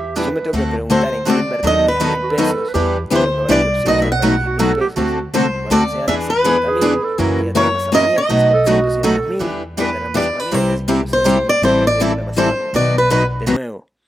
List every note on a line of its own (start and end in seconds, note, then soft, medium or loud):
0.00 0.31 E2 medium
0.00 0.18 G4 medium
0.00 0.13 E5 medium
0.16 0.27 E3 medium
0.16 0.27 G3 medium
0.16 0.28 B3 medium
0.16 0.27 D4 medium
0.16 0.27 E4 medium
0.16 0.28 G4 medium
0.16 0.54 B4 medium
0.16 0.28 B4 medium
0.53 1.42 D2 medium
0.53 0.74 D3 medium
0.53 0.74 A3 medium
0.53 0.74 C4 medium
0.53 0.75 F#4 medium
0.53 0.75 A4 medium
0.90 1.01 D3 medium
0.90 1.01 A3 medium
0.90 1.01 C4 medium
0.90 1.02 F#4 medium
0.90 1.02 A4 medium
0.90 1.25 C5 medium
1.25 1.37 D3 medium
1.25 1.38 A3 medium
1.25 1.38 C4 medium
1.25 1.38 F#4 medium
1.25 1.38 A4 loud
1.30 1.66 D5 medium
1.63 2.52 D#2 medium
1.63 1.84 D#3 medium
1.63 1.85 F#3 medium
1.63 1.85 B3 medium
1.63 1.85 D#4 medium
1.63 1.85 A4 medium
1.67 1.88 D#5 medium
1.88 2.58 B4 medium
2.00 2.12 D#3 medium
2.00 2.12 F#3 medium
2.00 2.12 B3 medium
2.00 2.12 D#4 medium
2.00 2.12 A4 medium
2.23 2.32 F#4 medium
2.30 2.32 A4 medium
2.37 2.49 D#3 medium
2.37 2.49 F#3 medium
2.37 2.50 B3 medium
2.37 2.50 D#4 medium
2.37 2.70 A4 loud
2.37 2.50 A4 loud
2.68 2.73 B4 loud
2.74 3.04 E2 medium
2.74 2.96 E3 medium
2.74 2.96 G3 medium
2.74 2.96 B3 medium
2.74 2.96 D4 medium
2.74 2.96 E4 medium
2.74 3.02 G4 medium
2.74 2.96 G4 medium
2.74 2.96 B4 medium
3.11 3.43 D2 medium
3.11 3.23 E3 medium
3.11 3.23 G3 medium
3.11 3.22 B3 medium
3.11 3.23 D4 medium
3.11 3.23 E4 loud
3.11 3.23 G4 loud
3.11 3.23 B4 medium
3.15 3.52 C5 medium
3.48 3.80 C2 medium
3.48 3.60 E3 medium
3.48 3.60 G3 medium
3.48 3.60 B3 medium
3.48 3.60 D4 medium
3.48 3.60 E4 medium
3.48 3.60 G4 medium
3.48 3.60 B4 loud
3.48 3.88 D5 medium
3.85 4.74 B1 medium
3.85 4.07 B2 medium
3.85 4.07 F#3 medium
3.85 4.07 A3 medium
3.85 4.07 D#4 medium
3.85 4.07 F#4 medium
3.85 4.07 B4 medium
3.85 4.00 D#5 medium
4.02 4.10 E5 medium
4.12 4.80 F#5 medium
4.22 4.34 B2 medium
4.22 4.34 F#3 medium
4.22 4.34 A3 medium
4.22 4.34 D#4 medium
4.22 4.34 F#4 medium
4.22 4.34 B4 medium
4.46 4.60 F#4 medium
4.58 4.71 B2 medium
4.58 4.71 F#3 medium
4.58 4.71 A3 medium
4.58 4.71 D#4 medium
4.58 4.71 F#4 medium
4.58 4.80 A4 loud
4.58 4.71 B4 medium
4.81 4.87 G4 medium
4.96 5.26 D2 medium
4.96 5.17 D3 medium
4.96 5.17 A3 medium
4.96 5.18 C4 medium
4.96 5.24 F#4 medium
4.96 5.18 F#4 medium
4.96 5.18 A4 medium
5.33 5.65 C2 medium
5.33 5.45 D3 medium
5.33 5.45 A3 medium
5.33 5.45 C4 medium
5.33 5.45 F#4 medium
5.33 5.45 A4 medium
5.33 5.69 C5 medium
5.70 6.02 D2 medium
5.70 5.82 D3 medium
5.70 5.82 A3 medium
5.70 5.82 C4 medium
5.70 5.82 F#4 loud
5.70 5.82 A4 loud
5.70 6.07 D5 loud
6.07 6.96 E2 medium
6.07 6.29 E3 medium
6.07 6.29 B3 medium
6.07 6.29 D4 medium
6.07 6.29 G#4 medium
6.07 6.29 B4 medium
6.07 6.14 E5 loud
6.30 7.00 B4 medium
6.44 6.56 E3 medium
6.44 6.56 B3 medium
6.44 6.56 D4 medium
6.44 6.56 G#4 loud
6.44 6.56 B4 medium
6.67 7.06 G#4 medium
6.81 6.93 E3 medium
6.81 6.93 B3 medium
6.81 6.93 D4 loud
6.81 6.93 G#4 loud
6.81 6.93 B4 medium
7.04 7.20 A4 loud
7.18 8.08 F#2 medium
7.18 7.39 C#3 medium
7.18 7.39 E3 medium
7.18 7.40 F#3 medium
7.18 7.39 A#3 medium
7.18 7.40 C#4 medium
7.18 7.49 E4 medium
7.18 7.40 E4 medium
7.18 7.40 F#4 medium
7.18 7.40 A#4 medium
7.55 7.66 C#3 medium
7.55 7.66 E3 loud
7.55 7.67 F#3 medium
7.55 7.66 A#3 loud
7.55 7.67 C#4 medium
7.55 7.67 E4 medium
7.55 7.67 F#4 loud
7.55 7.67 A#4 medium
7.55 7.94 C#5 medium
7.92 8.03 C#3 medium
7.92 8.03 E3 medium
7.92 8.04 F#3 medium
7.92 8.03 A#3 medium
7.92 8.04 C#4 medium
7.92 8.04 E4 medium
7.92 8.04 F#4 medium
7.92 8.05 A#4 medium
7.92 8.17 D#5 loud
8.18 9.01 D#5 medium
8.29 9.18 B1 medium
8.29 8.51 B2 medium
8.29 8.51 F#3 medium
8.29 8.51 A3 medium
8.29 8.51 D#4 medium
8.29 8.51 F#4 medium
8.29 8.51 B4 medium
8.54 8.68 A4 loud
8.67 8.78 B2 medium
8.67 8.78 F#3 medium
8.67 8.78 A3 medium
8.67 8.78 D#4 medium
8.67 9.03 F#4 medium
8.67 8.78 F#4 medium
8.67 8.78 B4 medium
9.03 9.15 B2 medium
9.03 9.15 F#3 medium
9.03 9.15 A3 medium
9.03 9.15 D#4 medium
9.03 9.15 F#4 medium
9.03 9.38 A4 medium
9.03 9.15 B4 medium
9.39 10.29 E2 medium
9.39 9.61 E3 medium
9.39 9.61 G3 medium
9.39 9.62 B3 medium
9.39 9.61 D4 medium
9.39 9.62 E4 medium
9.39 9.62 G4 medium
9.39 9.62 B4 medium
9.77 9.89 E3 medium
9.77 9.89 G3 medium
9.77 9.89 B3 medium
9.77 9.89 D4 medium
9.77 9.89 E4 medium
9.77 9.89 G4 loud
9.77 9.89 B4 medium
9.77 10.13 B4 medium
10.14 10.26 E3 medium
10.14 10.26 G3 medium
10.14 10.26 B3 medium
10.14 10.26 D4 medium
10.14 10.26 E4 medium
10.14 10.26 G4 medium
10.14 10.26 B4 medium
10.14 10.40 D5 medium
10.40 10.54 B4 medium
10.52 11.41 C2 medium
10.52 10.73 C3 medium
10.52 10.73 G3 medium
10.52 10.73 C4 medium
10.52 10.73 E4 medium
10.52 10.73 G4 medium
10.52 10.75 C5 medium
10.88 10.99 C3 medium
10.88 11.00 G3 medium
10.88 11.00 C4 medium
10.88 11.00 E4 medium
10.88 11.00 G4 medium
11.13 11.47 C5 medium
11.24 11.36 C3 medium
11.24 11.37 G3 medium
11.24 11.37 C4 medium
11.24 11.37 E4 medium
11.24 11.37 G4 loud
11.49 11.63 D5 loud
11.62 12.51 A1 medium
11.62 11.84 E3 medium
11.62 11.84 G3 medium
11.62 11.84 C4 medium
11.62 11.84 E4 medium
11.62 11.84 A4 medium
11.62 11.86 C5 medium
11.87 12.00 D5 medium
12.01 12.12 E3 medium
12.01 12.11 G3 medium
12.01 12.12 C4 medium
12.01 12.12 E4 medium
12.01 12.12 A4 medium
12.38 12.48 E3 medium
12.38 12.48 G3 medium
12.38 12.49 C4 medium
12.38 12.49 E4 medium
12.38 12.49 A4 medium
12.38 12.72 C5 medium
12.73 13.57 B1 medium
12.73 12.95 B2 medium
12.73 12.95 D#3 medium
12.73 12.95 F#3 medium
12.73 12.95 B3 medium
12.73 12.95 D#4 medium
12.73 12.96 F#4 medium
12.73 12.95 B4 medium
12.73 12.97 D5 medium
12.98 13.10 B4 medium
13.10 13.22 B2 medium
13.10 13.22 D#3 medium
13.10 13.22 F#3 medium
13.10 13.22 B3 medium
13.10 13.22 D#4 medium
13.10 13.22 F#4 medium
13.10 13.25 B4 medium
13.10 13.22 B4 medium
13.46 13.57 B2 medium
13.46 13.57 D#3 medium
13.46 13.57 F#3 medium
13.46 13.57 B3 medium
13.46 13.57 D#4 loud
13.46 13.57 F#4 medium
13.46 13.57 B4 medium